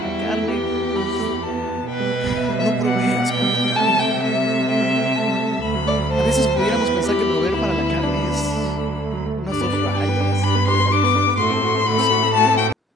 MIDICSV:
0, 0, Header, 1, 5, 480
1, 0, Start_track
1, 0, Key_signature, 1, "major"
1, 0, Tempo, 468750
1, 16, Time_signature, 4, 2, 24, 8
1, 6736, Tempo, 485437
1, 9616, Tempo, 473560
1, 12894, End_track
2, 0, Start_track
2, 0, Title_t, "Violin"
2, 0, Program_c, 0, 40
2, 24, Note_on_c, 0, 79, 58
2, 499, Note_off_c, 0, 79, 0
2, 506, Note_on_c, 0, 79, 59
2, 983, Note_on_c, 0, 83, 64
2, 999, Note_off_c, 0, 79, 0
2, 1461, Note_on_c, 0, 81, 64
2, 1477, Note_off_c, 0, 83, 0
2, 1930, Note_off_c, 0, 81, 0
2, 1936, Note_on_c, 0, 79, 61
2, 2427, Note_on_c, 0, 76, 71
2, 2443, Note_off_c, 0, 79, 0
2, 2906, Note_on_c, 0, 74, 57
2, 2922, Note_off_c, 0, 76, 0
2, 3845, Note_off_c, 0, 74, 0
2, 3851, Note_on_c, 0, 76, 65
2, 4802, Note_on_c, 0, 79, 70
2, 4817, Note_off_c, 0, 76, 0
2, 5286, Note_on_c, 0, 81, 71
2, 5301, Note_off_c, 0, 79, 0
2, 5762, Note_off_c, 0, 81, 0
2, 5768, Note_on_c, 0, 83, 70
2, 6252, Note_on_c, 0, 81, 66
2, 6267, Note_off_c, 0, 83, 0
2, 6725, Note_off_c, 0, 81, 0
2, 6731, Note_on_c, 0, 79, 64
2, 7197, Note_off_c, 0, 79, 0
2, 7208, Note_on_c, 0, 83, 66
2, 7677, Note_off_c, 0, 83, 0
2, 7684, Note_on_c, 0, 83, 62
2, 9342, Note_off_c, 0, 83, 0
2, 9609, Note_on_c, 0, 74, 78
2, 10102, Note_on_c, 0, 79, 85
2, 10117, Note_off_c, 0, 74, 0
2, 10577, Note_on_c, 0, 83, 97
2, 10592, Note_off_c, 0, 79, 0
2, 10811, Note_off_c, 0, 83, 0
2, 10817, Note_on_c, 0, 84, 95
2, 11062, Note_on_c, 0, 86, 99
2, 11077, Note_off_c, 0, 84, 0
2, 11528, Note_off_c, 0, 86, 0
2, 11534, Note_on_c, 0, 84, 91
2, 12026, Note_on_c, 0, 83, 108
2, 12041, Note_off_c, 0, 84, 0
2, 12495, Note_off_c, 0, 83, 0
2, 12501, Note_on_c, 0, 81, 107
2, 12733, Note_off_c, 0, 81, 0
2, 12741, Note_on_c, 0, 79, 105
2, 12822, Note_off_c, 0, 79, 0
2, 12894, End_track
3, 0, Start_track
3, 0, Title_t, "Violin"
3, 0, Program_c, 1, 40
3, 8, Note_on_c, 1, 64, 72
3, 487, Note_on_c, 1, 67, 66
3, 503, Note_off_c, 1, 64, 0
3, 1694, Note_off_c, 1, 67, 0
3, 1931, Note_on_c, 1, 71, 80
3, 2618, Note_off_c, 1, 71, 0
3, 2655, Note_on_c, 1, 76, 74
3, 2737, Note_off_c, 1, 76, 0
3, 2901, Note_on_c, 1, 78, 76
3, 3371, Note_on_c, 1, 79, 91
3, 3386, Note_off_c, 1, 78, 0
3, 3848, Note_on_c, 1, 81, 103
3, 3863, Note_off_c, 1, 79, 0
3, 4085, Note_on_c, 1, 79, 86
3, 4100, Note_off_c, 1, 81, 0
3, 4318, Note_off_c, 1, 79, 0
3, 4325, Note_on_c, 1, 76, 82
3, 4792, Note_off_c, 1, 76, 0
3, 4802, Note_on_c, 1, 76, 84
3, 5746, Note_off_c, 1, 76, 0
3, 6011, Note_on_c, 1, 74, 78
3, 6093, Note_off_c, 1, 74, 0
3, 6255, Note_on_c, 1, 72, 85
3, 6728, Note_off_c, 1, 72, 0
3, 6741, Note_on_c, 1, 71, 92
3, 7202, Note_off_c, 1, 71, 0
3, 7209, Note_on_c, 1, 67, 77
3, 7685, Note_on_c, 1, 64, 78
3, 7700, Note_off_c, 1, 67, 0
3, 8165, Note_on_c, 1, 62, 59
3, 8180, Note_off_c, 1, 64, 0
3, 9135, Note_off_c, 1, 62, 0
3, 9615, Note_on_c, 1, 67, 57
3, 9733, Note_on_c, 1, 71, 50
3, 9748, Note_off_c, 1, 67, 0
3, 9859, Note_on_c, 1, 67, 53
3, 9874, Note_off_c, 1, 71, 0
3, 9978, Note_on_c, 1, 71, 50
3, 9993, Note_off_c, 1, 67, 0
3, 10092, Note_off_c, 1, 71, 0
3, 10098, Note_on_c, 1, 67, 51
3, 10217, Note_on_c, 1, 71, 51
3, 10232, Note_off_c, 1, 67, 0
3, 10334, Note_on_c, 1, 67, 50
3, 10349, Note_off_c, 1, 71, 0
3, 10455, Note_on_c, 1, 71, 46
3, 10470, Note_off_c, 1, 67, 0
3, 10571, Note_off_c, 1, 71, 0
3, 10577, Note_on_c, 1, 67, 59
3, 10687, Note_on_c, 1, 71, 49
3, 10702, Note_off_c, 1, 67, 0
3, 10818, Note_on_c, 1, 67, 58
3, 10833, Note_off_c, 1, 71, 0
3, 10939, Note_on_c, 1, 71, 54
3, 10954, Note_off_c, 1, 67, 0
3, 11046, Note_off_c, 1, 71, 0
3, 11052, Note_on_c, 1, 67, 58
3, 11175, Note_on_c, 1, 71, 50
3, 11190, Note_off_c, 1, 67, 0
3, 11302, Note_on_c, 1, 67, 56
3, 11317, Note_off_c, 1, 71, 0
3, 11423, Note_on_c, 1, 71, 55
3, 11438, Note_off_c, 1, 67, 0
3, 11539, Note_off_c, 1, 71, 0
3, 11545, Note_on_c, 1, 66, 67
3, 11676, Note_on_c, 1, 69, 56
3, 11691, Note_off_c, 1, 66, 0
3, 11787, Note_on_c, 1, 66, 60
3, 11802, Note_off_c, 1, 69, 0
3, 11906, Note_on_c, 1, 69, 56
3, 11922, Note_off_c, 1, 66, 0
3, 12018, Note_off_c, 1, 69, 0
3, 12024, Note_on_c, 1, 66, 58
3, 12154, Note_on_c, 1, 69, 62
3, 12169, Note_off_c, 1, 66, 0
3, 12266, Note_on_c, 1, 66, 65
3, 12281, Note_off_c, 1, 69, 0
3, 12384, Note_on_c, 1, 69, 56
3, 12399, Note_off_c, 1, 66, 0
3, 12501, Note_off_c, 1, 69, 0
3, 12509, Note_on_c, 1, 66, 72
3, 12627, Note_on_c, 1, 69, 63
3, 12643, Note_off_c, 1, 66, 0
3, 12740, Note_on_c, 1, 66, 65
3, 12755, Note_off_c, 1, 69, 0
3, 12861, Note_on_c, 1, 69, 55
3, 12876, Note_off_c, 1, 66, 0
3, 12894, Note_off_c, 1, 69, 0
3, 12894, End_track
4, 0, Start_track
4, 0, Title_t, "Viola"
4, 0, Program_c, 2, 41
4, 10, Note_on_c, 2, 55, 49
4, 253, Note_on_c, 2, 57, 53
4, 268, Note_off_c, 2, 55, 0
4, 494, Note_on_c, 2, 59, 51
4, 510, Note_off_c, 2, 57, 0
4, 967, Note_off_c, 2, 59, 0
4, 973, Note_on_c, 2, 55, 52
4, 1055, Note_off_c, 2, 55, 0
4, 1215, Note_on_c, 2, 57, 50
4, 1297, Note_off_c, 2, 57, 0
4, 1455, Note_on_c, 2, 59, 54
4, 1928, Note_off_c, 2, 59, 0
4, 1937, Note_on_c, 2, 59, 49
4, 2053, Note_on_c, 2, 55, 50
4, 2068, Note_off_c, 2, 59, 0
4, 2169, Note_on_c, 2, 59, 46
4, 2184, Note_off_c, 2, 55, 0
4, 2290, Note_on_c, 2, 55, 44
4, 2305, Note_off_c, 2, 59, 0
4, 2411, Note_off_c, 2, 55, 0
4, 2417, Note_on_c, 2, 59, 50
4, 2543, Note_on_c, 2, 55, 45
4, 2558, Note_off_c, 2, 59, 0
4, 2668, Note_on_c, 2, 59, 46
4, 2684, Note_off_c, 2, 55, 0
4, 2786, Note_on_c, 2, 55, 45
4, 2802, Note_off_c, 2, 59, 0
4, 2898, Note_off_c, 2, 55, 0
4, 2904, Note_on_c, 2, 59, 52
4, 3022, Note_on_c, 2, 55, 47
4, 3038, Note_off_c, 2, 59, 0
4, 3141, Note_on_c, 2, 59, 51
4, 3156, Note_off_c, 2, 55, 0
4, 3260, Note_on_c, 2, 55, 46
4, 3275, Note_off_c, 2, 59, 0
4, 3366, Note_off_c, 2, 55, 0
4, 3373, Note_on_c, 2, 59, 54
4, 3494, Note_on_c, 2, 55, 51
4, 3509, Note_off_c, 2, 59, 0
4, 3617, Note_on_c, 2, 59, 49
4, 3632, Note_off_c, 2, 55, 0
4, 3729, Note_on_c, 2, 55, 49
4, 3745, Note_off_c, 2, 59, 0
4, 3841, Note_off_c, 2, 55, 0
4, 3847, Note_on_c, 2, 57, 57
4, 3964, Note_on_c, 2, 55, 49
4, 3980, Note_off_c, 2, 57, 0
4, 4088, Note_on_c, 2, 57, 53
4, 4104, Note_off_c, 2, 55, 0
4, 4209, Note_on_c, 2, 55, 49
4, 4225, Note_off_c, 2, 57, 0
4, 4321, Note_off_c, 2, 55, 0
4, 4327, Note_on_c, 2, 57, 53
4, 4446, Note_on_c, 2, 55, 48
4, 4461, Note_off_c, 2, 57, 0
4, 4565, Note_on_c, 2, 57, 51
4, 4580, Note_off_c, 2, 55, 0
4, 4686, Note_on_c, 2, 55, 47
4, 4702, Note_off_c, 2, 57, 0
4, 4796, Note_off_c, 2, 55, 0
4, 4803, Note_on_c, 2, 57, 52
4, 4924, Note_on_c, 2, 55, 46
4, 4939, Note_off_c, 2, 57, 0
4, 5042, Note_on_c, 2, 57, 49
4, 5057, Note_off_c, 2, 55, 0
4, 5161, Note_on_c, 2, 55, 44
4, 5177, Note_off_c, 2, 57, 0
4, 5274, Note_off_c, 2, 55, 0
4, 5280, Note_on_c, 2, 57, 52
4, 5398, Note_on_c, 2, 55, 52
4, 5414, Note_off_c, 2, 57, 0
4, 5518, Note_on_c, 2, 57, 47
4, 5533, Note_off_c, 2, 55, 0
4, 5637, Note_on_c, 2, 55, 45
4, 5653, Note_off_c, 2, 57, 0
4, 5753, Note_off_c, 2, 55, 0
4, 5759, Note_on_c, 2, 57, 56
4, 5882, Note_on_c, 2, 54, 49
4, 5898, Note_off_c, 2, 57, 0
4, 5995, Note_on_c, 2, 57, 53
4, 6011, Note_off_c, 2, 54, 0
4, 6119, Note_on_c, 2, 54, 49
4, 6135, Note_off_c, 2, 57, 0
4, 6240, Note_off_c, 2, 54, 0
4, 6246, Note_on_c, 2, 57, 51
4, 6359, Note_on_c, 2, 54, 46
4, 6374, Note_off_c, 2, 57, 0
4, 6488, Note_on_c, 2, 57, 49
4, 6504, Note_off_c, 2, 54, 0
4, 6604, Note_on_c, 2, 54, 42
4, 6619, Note_off_c, 2, 57, 0
4, 6720, Note_off_c, 2, 54, 0
4, 6726, Note_on_c, 2, 52, 50
4, 6847, Note_on_c, 2, 55, 45
4, 6862, Note_off_c, 2, 52, 0
4, 6970, Note_on_c, 2, 52, 45
4, 6984, Note_off_c, 2, 55, 0
4, 7087, Note_on_c, 2, 55, 41
4, 7102, Note_off_c, 2, 52, 0
4, 7192, Note_off_c, 2, 55, 0
4, 7198, Note_on_c, 2, 52, 49
4, 7315, Note_on_c, 2, 55, 48
4, 7330, Note_off_c, 2, 52, 0
4, 7438, Note_on_c, 2, 52, 44
4, 7453, Note_off_c, 2, 55, 0
4, 7557, Note_on_c, 2, 55, 39
4, 7572, Note_off_c, 2, 52, 0
4, 7667, Note_off_c, 2, 55, 0
4, 7673, Note_on_c, 2, 59, 52
4, 7802, Note_on_c, 2, 55, 47
4, 7817, Note_off_c, 2, 59, 0
4, 7919, Note_on_c, 2, 59, 45
4, 7934, Note_off_c, 2, 55, 0
4, 8036, Note_on_c, 2, 55, 42
4, 8050, Note_off_c, 2, 59, 0
4, 8151, Note_off_c, 2, 55, 0
4, 8157, Note_on_c, 2, 59, 44
4, 8287, Note_on_c, 2, 55, 41
4, 8301, Note_off_c, 2, 59, 0
4, 8408, Note_on_c, 2, 59, 41
4, 8423, Note_off_c, 2, 55, 0
4, 8530, Note_on_c, 2, 55, 38
4, 8544, Note_off_c, 2, 59, 0
4, 8638, Note_off_c, 2, 55, 0
4, 8644, Note_on_c, 2, 57, 46
4, 8769, Note_on_c, 2, 54, 40
4, 8783, Note_off_c, 2, 57, 0
4, 8894, Note_on_c, 2, 57, 41
4, 8909, Note_off_c, 2, 54, 0
4, 9010, Note_on_c, 2, 54, 41
4, 9025, Note_off_c, 2, 57, 0
4, 9129, Note_off_c, 2, 54, 0
4, 9135, Note_on_c, 2, 57, 45
4, 9254, Note_on_c, 2, 54, 44
4, 9269, Note_off_c, 2, 57, 0
4, 9378, Note_on_c, 2, 57, 42
4, 9393, Note_off_c, 2, 54, 0
4, 9497, Note_on_c, 2, 54, 40
4, 9512, Note_off_c, 2, 57, 0
4, 9610, Note_off_c, 2, 54, 0
4, 9616, Note_on_c, 2, 62, 59
4, 9735, Note_on_c, 2, 59, 51
4, 9751, Note_off_c, 2, 62, 0
4, 9855, Note_on_c, 2, 62, 52
4, 9870, Note_off_c, 2, 59, 0
4, 9970, Note_on_c, 2, 59, 49
4, 9985, Note_off_c, 2, 62, 0
4, 10088, Note_off_c, 2, 59, 0
4, 10094, Note_on_c, 2, 62, 54
4, 10219, Note_on_c, 2, 59, 48
4, 10234, Note_off_c, 2, 62, 0
4, 10335, Note_on_c, 2, 62, 51
4, 10351, Note_off_c, 2, 59, 0
4, 10453, Note_on_c, 2, 59, 44
4, 10469, Note_off_c, 2, 62, 0
4, 10563, Note_off_c, 2, 59, 0
4, 10569, Note_on_c, 2, 62, 54
4, 10692, Note_on_c, 2, 59, 51
4, 10707, Note_off_c, 2, 62, 0
4, 10810, Note_on_c, 2, 62, 54
4, 10825, Note_off_c, 2, 59, 0
4, 10931, Note_on_c, 2, 59, 50
4, 10946, Note_off_c, 2, 62, 0
4, 11046, Note_off_c, 2, 59, 0
4, 11053, Note_on_c, 2, 62, 59
4, 11177, Note_on_c, 2, 59, 58
4, 11193, Note_off_c, 2, 62, 0
4, 11295, Note_on_c, 2, 62, 55
4, 11310, Note_off_c, 2, 59, 0
4, 11414, Note_on_c, 2, 59, 50
4, 11429, Note_off_c, 2, 62, 0
4, 11532, Note_off_c, 2, 59, 0
4, 11538, Note_on_c, 2, 57, 64
4, 11655, Note_on_c, 2, 60, 58
4, 11670, Note_off_c, 2, 57, 0
4, 11780, Note_on_c, 2, 57, 59
4, 11795, Note_off_c, 2, 60, 0
4, 11903, Note_on_c, 2, 60, 60
4, 11918, Note_off_c, 2, 57, 0
4, 12014, Note_off_c, 2, 60, 0
4, 12020, Note_on_c, 2, 57, 62
4, 12138, Note_on_c, 2, 60, 56
4, 12154, Note_off_c, 2, 57, 0
4, 12263, Note_on_c, 2, 57, 59
4, 12278, Note_off_c, 2, 60, 0
4, 12386, Note_on_c, 2, 60, 54
4, 12401, Note_off_c, 2, 57, 0
4, 12497, Note_off_c, 2, 60, 0
4, 12503, Note_on_c, 2, 57, 65
4, 12622, Note_on_c, 2, 60, 56
4, 12637, Note_off_c, 2, 57, 0
4, 12744, Note_on_c, 2, 57, 61
4, 12759, Note_off_c, 2, 60, 0
4, 12880, Note_off_c, 2, 57, 0
4, 12894, End_track
5, 0, Start_track
5, 0, Title_t, "Cello"
5, 0, Program_c, 3, 42
5, 10, Note_on_c, 3, 40, 53
5, 1896, Note_off_c, 3, 40, 0
5, 1929, Note_on_c, 3, 47, 60
5, 3841, Note_on_c, 3, 48, 64
5, 3856, Note_off_c, 3, 47, 0
5, 5758, Note_off_c, 3, 48, 0
5, 5764, Note_on_c, 3, 38, 64
5, 6730, Note_on_c, 3, 40, 61
5, 6745, Note_off_c, 3, 38, 0
5, 7675, Note_off_c, 3, 40, 0
5, 7681, Note_on_c, 3, 38, 54
5, 9378, Note_off_c, 3, 38, 0
5, 9609, Note_on_c, 3, 43, 60
5, 11496, Note_off_c, 3, 43, 0
5, 11545, Note_on_c, 3, 45, 72
5, 12894, Note_off_c, 3, 45, 0
5, 12894, End_track
0, 0, End_of_file